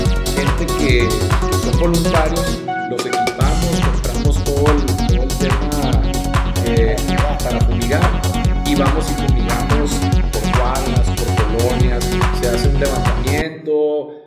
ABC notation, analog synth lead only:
X:1
M:4/4
L:1/16
Q:1/4=143
K:none
V:1 name="Analog synth lead"
^A z2 B z2 ^F z2 F2 z2 F z2 | B z2 ^c z2 c z2 ^f2 z2 f z2 | z16 | z16 |
z16 | z16 | z16 | z16 |]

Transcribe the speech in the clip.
gente que, que son voluntarios, los equipamos, compramos todo el, todo el tema De- de- para fumigar. para fumigar y vamos y fumigamos por cuadras, por colonias, se hace un levantamiento,